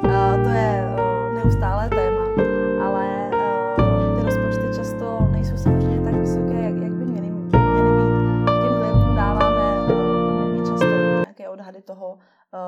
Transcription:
X:1
M:4/4
L:1/8
Q:1/4=64
K:Gm
V:1 name="Grand piano"
G2 B2 A c2 B | d c6 z | [K:Bb] B2 d2 d3 c |]
V:2 name="Felt piano"
[G,B,DB]4 z [G,B,DB]3 | [^F,CDA]4 [=F,CEA] [F,CEA]3 | [K:Bb] [F,B,DB]4 z [F,B,DB]2 [F,B,DA] |]
V:3 name="Felt piano" clef=bass
B,,3 z4 z | A,,3 z4 z | [K:Bb] B,,3 z4 z |]
V:4 name="Tonewheel organ"
z8 | z8 | [K:Bb] [F,B,D]8 |]
V:5 name="Double bass" clef=bass
B,,,3 G,,,4- G,,, | A,,,3 ^F,,, =F,,,2 z2 | [K:Bb] B,,,3 G,,,4- G,,, |]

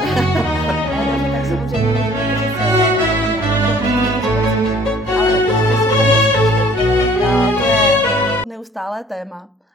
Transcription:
X:1
M:4/4
L:1/8
Q:1/4=142
K:Alyd
V:1 name="Violin section"
f2 d2 c3 z | A2 c2 f2 e2 | =d2 B2 A3 z | f2 a2 c'2 a2 |
f2 g2 c'2 b2 |]
V:2 name="Violin section"
F2 D2 C3 z | e e e e e e e e | e e e e c c c c | c c c c c c c c |
d d d d e e e e |]
V:3 name="Viola section"
F2 D2 C3 z | A,2 C2 F2 E2 | =D2 B,2 A,3 z | F2 A2 c2 A2 |
F2 G2 c2 B2 |]
V:4 name="Cello section" clef=bass
F,,2 D,,2 C,,3 z | A,,2 A,,2 A,,2 A,,2 | G,,2 G,,2 A,,2 A,,2 | A,,2 A,,2 A,,2 A,,2 |
B,,2 B,,2 G,,2 G,,2 |]
V:5 name="Double bass section" clef=bass
F,,,2 D,,2 C,,3 z | A,,,2 A,,,2 A,,,2 A,,,2 | G,,,2 G,,,2 A,,,2 A,,,2 | A,,,2 A,,,2 A,,,2 A,,,2 |
B,,,2 B,,,2 G,,,2 G,,,2 |]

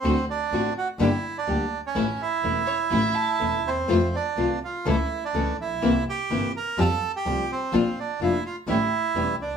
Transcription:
X:1
M:4/4
L:1/16
Q:1/4=125
K:Aphr
V:1 name="Violin"
z16 | z6 ^c2 e2 a3 z3 | z16 | z16 |
z16 |]
V:2 name="Bandoneon"
C2 D4 ^F2 E3 D4 ^C- | ^C2 E12 =C2- | C2 D4 F2 E3 D3 E2- | E2 G4 B2 A3 G3 C2- |
C2 D2 E2 F2 E6 D2 |]
V:3 name="String section"
[CD^F]2 z2 [CDF]2 z2 [B,DG]2 z2 [B,DG]2 z2 | [A,^CE]2 z2 [A,CE]2 z2 [A,CE]2 z2 [A,CE]2 z2 | [A,EF]2 z2 [A,EF]2 z2 [A,^CE]2 z2 [A,CE]2 z2 | [B,CE]2 z2 [B,CE]2 z2 [G,A,F]2 z2 [G,A,F]2 z2 |
[B,DF]2 z2 [B,DF]2 z2 [A,^CG]2 z2 [A,CG]2 z2 |]
V:4 name="Nylon-string guitar"
[D,A,C^F]2 z2 [D,A,CF]2 z2 [D,G,B,DG]2 z2 [D,G,B,DG]2 z2 | [E,A,^CE]2 z2 [E,A,CE]2 z2 [E,A,CE]2 z2 [E,A,CE]2 z2 | [C,E,A,CF]2 z2 [C,E,A,CF]2 z2 [^C,E,A,^CA]2 z2 [C,E,A,CA]2 z2 | [C,E,B,CE]2 z2 [C,E,B,CE]2 z2 [F,G,CG]2 z2 [F,G,CG]2 z2 |
[F,B,DF]2 z2 [F,B,DF]2 z2 [E,G,^CE]2 z2 [E,G,CE]2 z2 |]
V:5 name="Double bass" clef=bass
D,,2 z2 A,,,2 z2 G,,,2 z2 D,,2 z2 | A,,,2 z2 E,,,2 z2 A,,,2 z2 E,,,2 _E,,2 | F,,2 z2 C,,2 z2 ^C,,2 z2 C,,2 B,,,2 | C,,2 z2 G,,,2 z2 F,,2 z2 C,,2 z2 |
B,,,2 z2 F,,,2 z2 A,,,2 z2 E,,,2 C,,2 |]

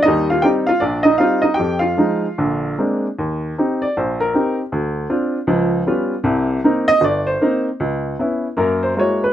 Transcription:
X:1
M:4/4
L:1/8
Q:"Swing" 1/4=155
K:Eb
V:1 name="Upright piano"
[Ee] [Ff] [Gg] [Ff] [Dd] [Ee] [Ff] [Ee] | [Gg] [Ff]6 z | z3 d c B2 z | z8 |
z3 e d c2 z | z4 B c [c_d] _c |]
V:2 name="Upright piano"
[E,,G,]2 [G,CE] z B,,,2 [G,CE] z | F,,2 [F,A,E] z [B,,,D,]2 [A,B,CD] z | E,,2 [CEG] z B,,,2 [CEG] z | D,,2 [CDF] z [_D,,F,]2 [G,_C_DF] z |
[C,,C,]2 [B,CE] z G,,,2 [B,CE] z | _D,,2 [_C_D_F] z [_G,,B,]2 [A,B,F_G] z |]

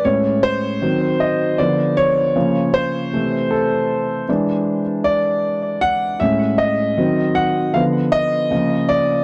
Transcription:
X:1
M:4/4
L:1/8
Q:"Swing 16ths" 1/4=78
K:Emix
V:1 name="Grand piano"
c =c2 ^d =d ^c2 =c- | =c A2 z2 d2 f | e ^d2 f =f d2 =d |]
V:2 name="Grand piano" clef=bass
[A,,G,C]2 [^D,F,^B,]2 [=D,=F,=B,]2 [C,^E,^A,]2 | [=C,E,A,]3 [E,G,D] z4 | [A,,G,C] z [^D,F,^B,]2 [=D,=F,=B,]2 [C,^E,^A,]2 |]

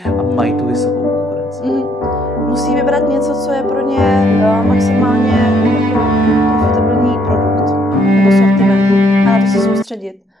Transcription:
X:1
M:6/8
L:1/8
Q:3/8=61
K:Gmix
V:1 name="Cello" clef=bass
z6 | z6 | G,2 G, A,2 B, | A,2 z4 |
G,2 G,3 A, |]
V:2 name="Grand piano" clef=bass
G,, D, B, D2 G | D,, D, B, D2 G | G,, D, G,, D, G,, D, | D,, D, G,, D, G,, D, |
C, G, C, G, C, G, |]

